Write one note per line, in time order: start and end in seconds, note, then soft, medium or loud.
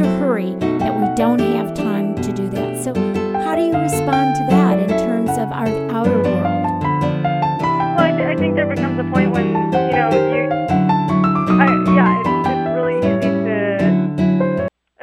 0.00 0.59 F#3 medium
0.00 0.60 C4 medium
0.00 0.60 E4 medium
0.04 0.60 A4 medium
0.61 1.37 B2 medium
0.61 0.77 A3 medium
0.61 0.77 D#4 medium
0.61 0.78 F#4 medium
0.79 1.35 A3 medium
0.79 1.35 D#4 medium
0.79 1.35 F#4 medium
0.79 1.00 G5 medium
1.02 1.20 F#5 medium
1.20 1.74 D5 medium
1.38 2.14 E3 medium
1.38 1.64 A3 medium
1.38 1.64 D4 medium
1.38 1.64 G4 medium
1.78 2.52 A3 medium
1.78 2.52 D4 medium
1.78 2.52 G4 medium
2.17 2.92 B2 medium
2.55 2.81 A3 medium
2.55 2.81 D4 medium
2.55 2.82 G4 medium
2.95 3.70 G3 medium
2.95 3.10 B3 medium
2.95 3.11 F4 medium
2.95 3.11 A4 medium
3.14 3.88 B3 medium
3.14 3.88 F4 medium
3.14 3.89 A4 medium
3.34 3.52 G5 medium
3.53 3.71 E5 medium
3.72 4.47 D3 medium
3.72 4.09 F5 medium
3.92 4.46 B3 medium
3.92 4.47 F4 medium
3.92 4.47 A4 medium
4.13 4.48 G5 loud
4.50 5.25 F#3 medium
4.50 4.74 C#4 medium
4.50 4.75 E4 medium
4.50 4.75 A4 medium
4.50 4.69 F#5 medium
4.71 4.88 D5 medium
4.88 5.40 C#4 medium
4.88 5.40 E4 medium
4.88 5.40 A4 medium
4.88 5.26 E5 medium
5.26 6.02 C#3 medium
5.26 5.63 F#5 medium
5.65 5.90 C#4 medium
5.65 5.91 E4 medium
5.65 5.91 A4 medium
6.04 6.80 G2 medium
6.04 6.20 F3 medium
6.04 6.20 B3 medium
6.04 6.21 D4 medium
6.04 6.24 B4 medium
6.24 6.98 F3 medium
6.24 6.98 B3 medium
6.24 6.99 D4 medium
6.24 6.43 D5 medium
6.45 6.63 F5 medium
6.64 6.82 A5 medium
6.81 7.57 D3 medium
6.81 7.02 B5 medium
7.01 7.56 F3 medium
7.01 7.56 B3 medium
7.01 7.57 D4 medium
7.01 7.21 D5 medium
7.24 7.41 F5 medium
7.42 7.60 A5 medium
7.59 8.35 C3 medium
7.59 7.95 E3 medium
7.59 7.95 B3 medium
7.59 7.95 D4 medium
7.63 7.80 B5 loud
7.80 7.98 G5 medium
7.98 8.72 E3 medium
7.98 8.73 B3 medium
7.98 8.73 D4 medium
7.98 8.18 E5 medium
8.20 8.37 C5 medium
8.38 9.13 G2 medium
8.38 8.57 B4 medium
8.57 8.69 D5 medium
8.76 9.13 E3 medium
8.76 9.13 B3 medium
8.76 9.13 D4 medium
9.15 9.90 E3 medium
9.15 9.26 G3 medium
9.15 9.26 D4 medium
9.15 9.26 F#4 medium
9.34 9.70 G3 medium
9.34 9.70 D4 medium
9.34 9.70 F#4 medium
9.55 9.73 A5 medium
9.72 10.08 C#4 medium
9.72 10.08 G4 medium
9.72 10.08 C5 medium
9.72 9.92 F#5 medium
9.91 10.67 D#3 medium
9.91 10.11 G5 medium
10.09 10.66 C#4 medium
10.09 10.66 G4 medium
10.09 10.11 A4 soft
10.09 10.67 C5 medium
10.13 10.31 A#4 medium
10.32 10.50 C#5 medium
10.51 10.69 F5 medium
10.68 11.44 D3 medium
10.68 11.05 F#3 medium
10.68 11.05 C#4 medium
10.68 11.05 E4 medium
10.68 10.89 F#5 medium
10.89 11.08 A5 loud
11.08 11.45 F#3 medium
11.08 11.45 C#4 medium
11.08 11.46 E4 medium
11.08 11.21 C#6 medium
11.24 11.35 E6 medium
11.35 11.47 D6 medium
11.46 12.22 B2 medium
11.46 11.82 F#3 medium
11.46 11.83 A3 medium
11.46 11.83 D#4 medium
11.46 11.67 D#6 medium
11.67 11.86 E6 medium
11.86 12.11 F#3 medium
11.86 12.11 A3 medium
11.86 12.11 D#4 medium
11.86 12.05 C#6 medium
12.06 12.24 C6 medium
12.24 13.00 E3 medium
12.24 12.41 B3 medium
12.24 12.41 D4 medium
12.24 12.41 G4 medium
12.24 12.44 B5 medium
12.44 13.00 B3 medium
12.44 13.01 D4 medium
12.44 13.01 G4 medium
12.44 12.63 G5 medium
12.66 12.83 E5 medium
12.83 13.01 B4 medium
13.02 13.77 A2 medium
13.02 13.13 G3 medium
13.02 13.14 C#4 medium
13.02 13.14 E4 medium
13.02 13.40 C#5 medium
13.22 13.76 G3 medium
13.22 13.76 C#4 medium
13.22 13.77 E4 medium
13.79 14.55 D3 medium
13.79 14.04 F#3 medium
13.79 14.04 C#4 medium
13.79 14.04 E4 medium
14.18 14.68 F#3 medium
14.18 14.68 C#4 medium
14.18 14.68 E4 medium
14.40 14.58 C5 medium
14.57 14.68 A2 medium
14.57 14.68 C#5 medium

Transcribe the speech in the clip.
a hurry that we don't have time to do that. So, how do you respond to that in terms of our outer world? Well, I, th- I think there becomes a point when you know you, I yeah, it's it's really easy to I